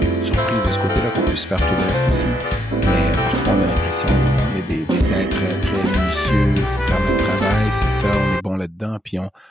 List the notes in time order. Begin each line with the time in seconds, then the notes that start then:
Already playing: F3 G3 A3 C4 E4
0.02 F2, kick, ride
0.33 A2 A3 E4 F4 C5, kick, hi-hat pedal, ride
0.52 muted upright bass stroke, ride
0.64 G2 G3 C4 E4 B4, kick, ride
0.88 F3 C4 E4 A4
0.96 F2, kick, hi-hat pedal, ride
1.15 F3 G#3 A3 B3 D4 E4 F4 C5, ride
1.19 E4
1.27 E2, kick, ride
1.58 D2 B3 F4 G#4 D5, kick, hi-hat pedal, ride
1.68 B1
1.77 G#1, snare, ride
1.89 C2 A3 D4 F4 C5, kick, ride
2.09 F3 G#3 B3 D4 E4 F4 B4, kick, crash
2.20 B1, hi-hat pedal
2.40 B3 F4 G#4 D5, muted upright bass stroke, ride
2.51 A1, kick, ride
2.70 G3 A3 B3 C4 E4
2.82 G1 G3 C4 E4 B4, kick, hi-hat pedal, ride
3.14 B1 G3 C4 E4 A4, kick, ride
3.33 E3 B3 C4 G4, snare
3.45 A1 G3 A3 B3 C4 D4, kick, hi-hat pedal, ride
3.66 B3 D4 F4 G#4
3.76 E2, kick, ride
4.07 C2 F3 G#3 B3 D4 E4, kick, hi-hat pedal, ride
4.27 ride
4.38 D2, kick, ride
4.69 F2, hi-hat pedal
4.89 snare
5.00 A2 E3 G3 A3 B3 C4 E4 G4, kick, crash
5.11 G2
5.22 E2
5.31 G2, kick, hi-hat pedal, ride
5.50 ride
5.62 E2, kick, ride
5.67 E4
5.73 G4, snare
5.83 B4, muted upright bass stroke, snare
5.94 D2 E5, kick, hi-hat pedal, ride
6.13 D5, ride
6.24 C2 C5, kick, ride
6.46 E4
6.56 B1, kick, hi-hat pedal, ride
6.61 G4
6.78 B4
6.87 E1, kick, ride
6.92 C5
7.07 G3 A3 B3 C4 E4
7.19 G1, kick, hi-hat pedal, ride
7.30 snare
7.38 A4, muted upright bass stroke, snare, ride
7.50 A1 C4 G4, kick, ride
7.81 B1, kick, hi-hat pedal, ride
8.01 C5, ride
8.13 C2, kick, ride
8.32 muted upright bass stroke